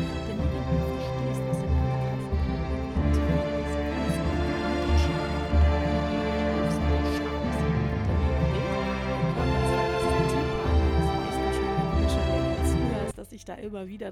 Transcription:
Already playing: C2 C3 G3 C4 E4 G4 A4 E5, impact
0.36 C2 C3 G3 C4 G4 C5, taiko
0.70 F4, taiko mid
1.01 C2 C3 E4
1.33 A4
1.52 taiko mid
1.66 C2 C3 G3 C4 C5, taiko
2.30 C2 C3 E3 G3 G4, taiko
2.48 taiko mid
2.62 A3 C4 C5
2.94 D2 D3 F3 A3 D4 F4 D5, taiko
3.29 taiko mid
3.58 D2 D3 A4
3.91 C4 E4 E5
4.09 taiko mid
4.23 D2 D3 D4 F4 A4 F5, taiko
4.54 C5
4.85 D2 D3 A#4, taiko
5.05 taiko mid
5.17 A4
5.51 D2 D3 A3 D4 G4 D5, taiko
5.82 F4, taiko mid
6.16 D2 D3 A4
6.47 G4
6.64 taiko mid
6.78 D2 D3 A3 D4 F4 D5, taiko
7.12 A4
7.42 D2 D3 F3 A3 G4 A4, taiko high
7.60 taiko mid
7.76 F4, taiko low-mid
7.92 taiko low
8.05 C2 C3 G3 C4 G4 A4 C5, taiko
8.39 G4, taiko mid
8.71 C2 C3
9.23 taiko mid
9.35 C2 C3 F4 A4 C5 A5, taiko
10.01 C2 C3 E5, taiko
10.18 taiko mid
10.33 D5
10.64 C2 C3 E4 G4 C5 G5, taiko
10.97 A4, taiko mid
11.29 C2 C3
11.77 taiko mid
11.92 C2 C3 C4 E4 G4 E5, taiko
12.56 C2 C3 E4 G4 A4 G5, taiko
12.74 taiko mid
12.88 A3 C4 C5

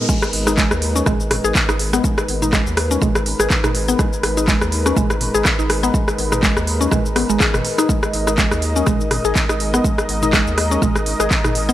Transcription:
0.09 G#3 D#4 A#4 B4, kick, crash, cabasa
0.22 cross-stick, cabasa
0.33 G#1, open hi-hat
0.47 D#4, cross-stick, cabasa
0.58 G#3, kick, clap, cabasa
0.71 D#2, cross-stick, cabasa
0.82 open hi-hat
0.96 C#4, cabasa
1.06 G#1 G#3, kick, cross-stick, mid tom, cabasa
1.20 cabasa
1.31 cross-stick, mid tom, open hi-hat
1.44 G#1 G#4, cabasa
1.55 kick, clap, cabasa
1.69 G#1 D#4, cross-stick, cabasa
1.79 open hi-hat
1.93 B3, cross-stick, cabasa
2.04 G#3, kick, cabasa
2.18 cross-stick, cabasa
2.28 G#1, open hi-hat
2.42 D#4, mid tom, cabasa
2.53 G#3, kick, cross-stick, clap, cabasa
2.67 D#2, cabasa
2.77 cross-stick, open hi-hat
2.91 C#4, cabasa
3.02 G#1 G#3, kick, mid tom, cabasa
3.15 cross-stick, cabasa
3.26 open hi-hat
3.40 G#1 G#4, cross-stick, cabasa
3.50 kick, clap, cabasa
3.64 G#1 D#4, cross-stick, mid tom, cabasa
3.75 open hi-hat
3.88 B3, cabasa
3.99 G#3, kick, cross-stick, cabasa
4.13 cabasa
4.23 G#1, cross-stick, open hi-hat
4.37 D#4, cabasa
4.48 G#3, kick, clap, cabasa
4.61 D#2, cross-stick, cabasa
4.72 open hi-hat
4.86 C#4, cross-stick, cabasa
4.97 G#1 G#3, kick, mid tom, cabasa
5.10 cross-stick, cabasa
5.21 mid tom, open hi-hat
5.35 G#1 G#4, cabasa
5.45 kick, cross-stick, clap, cabasa
5.59 G#1 D#4, cabasa
5.70 cross-stick, open hi-hat
5.83 B3, cabasa
5.94 G#3, kick, cabasa
6.08 cross-stick, cabasa
6.18 G#1, open hi-hat
6.32 D#4, cross-stick, mid tom, cabasa
6.43 G#3, kick, clap, cabasa
6.57 D#2, cross-stick, cabasa
6.67 open hi-hat
6.81 C#4, cabasa
6.91 G#1 G#3, kick, cross-stick, mid tom, cabasa
7.06 cabasa
7.16 B3, cross-stick, open hi-hat
7.30 G#1 G#3, cabasa
7.40 G#4, kick, clap, cabasa
7.54 F#1 D#3, cross-stick, mid tom, cabasa
7.65 open hi-hat
7.78 D#4, cross-stick, cabasa
7.89 G#3 D#5, kick, cabasa
8.03 cross-stick, cabasa
8.13 G#1, open hi-hat
8.27 D#4, cross-stick, cabasa
8.38 G#3, kick, clap, cabasa
8.51 D#2, cross-stick, cabasa
8.62 open hi-hat
8.76 C#4, cabasa
8.86 G#1 G#3, kick, cross-stick, mid tom, cabasa
9.01 cabasa
9.11 cross-stick, mid tom, open hi-hat
9.25 G#1 G#4, cabasa
9.36 kick, clap, cabasa
9.49 G#1 D#4, cross-stick, cabasa
9.60 open hi-hat
9.74 B3, cross-stick, cabasa
9.84 G#3, kick, cabasa
9.98 cross-stick, cabasa
10.09 G#1, open hi-hat
10.22 D#4, mid tom, cabasa
10.33 G#3, kick, cross-stick, clap, cabasa
10.47 D#2, cabasa
10.58 cross-stick, open hi-hat
10.71 C#4, cabasa
10.82 G#1 G#3, kick, mid tom, cabasa
10.96 cross-stick, cabasa
11.06 open hi-hat
11.20 G#1 G#4, cross-stick, cabasa
11.31 kick, clap, cabasa
11.44 G#1 D#4, cross-stick, mid tom, cabasa
11.55 open hi-hat
11.69 B3, cabasa

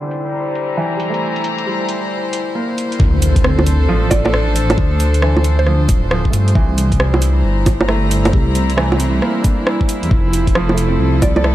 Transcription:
Already playing: D3 G3 D4 E4 C5
0.11 closed hi-hat, cabasa
0.29 A#5
0.55 closed hi-hat, cabasa
0.77 E3
0.97 G3, closed hi-hat, cabasa
1.10 A3
1.14 closed hi-hat
1.36 closed hi-hat
1.44 closed hi-hat, cabasa
1.58 closed hi-hat
1.67 G3
1.89 closed hi-hat, cabasa
2.33 closed hi-hat, cabasa
2.55 A#3
2.78 closed hi-hat, cabasa
2.92 closed hi-hat
3.00 D2, kick, impact
3.22 A4, closed hi-hat, cabasa
3.31 D4
3.36 kick, closed hi-hat
3.44 C4, cross-stick
3.59 low bongo
3.67 closed hi-hat, cabasa
3.89 A1 F3
4.11 D5, kick, closed hi-hat, low bongo, cabasa
4.25 D5, low bongo
4.34 cross-stick
4.56 closed hi-hat, cabasa
4.70 closed hi-hat, low bongo
4.78 D2, kick
5.00 closed hi-hat, cabasa
5.14 closed hi-hat
5.22 E3, cross-stick
5.37 low bongo
5.44 closed hi-hat, cabasa
5.59 C5
5.66 F3, cross-stick
5.89 D1, kick, closed hi-hat, cabasa
6.11 F3, cross-stick
6.25 kick
6.30 G2 A3, closed hi-hat, cabasa
6.48 closed hi-hat
6.55 C2 E3 G3, kick
6.78 closed hi-hat, cabasa
6.92 kick, closed hi-hat
6.99 G3 E4, cross-stick
7.14 low bongo
7.22 closed hi-hat, cabasa
7.34 A#5
7.44 G1
7.66 kick, closed hi-hat, low bongo, cabasa
7.81 low bongo
7.89 A3, cross-stick
8.11 closed hi-hat, cabasa
8.25 closed hi-hat, low bongo
8.33 C2 G3, kick
8.55 closed hi-hat, cabasa
8.70 closed hi-hat
8.77 E3 A3, cross-stick
8.92 low bongo
8.97 C4, closed hi-hat, cabasa
9.22 A#3, cross-stick
9.42 D4, kick, closed hi-hat, cabasa
9.67 cross-stick
9.81 kick
9.89 closed hi-hat, cabasa
10.03 E2, closed hi-hat
10.11 F1 F3, kick
10.33 closed hi-hat, cabasa
10.47 kick, closed hi-hat
10.55 F3, cross-stick
10.61 A4
10.69 low bongo
10.74 A3, closed hi-hat, cabasa
10.88 C4
11.00 C2
11.22 D5, kick, closed hi-hat, low bongo, cabasa
11.36 D5, low bongo
11.44 A3, cross-stick

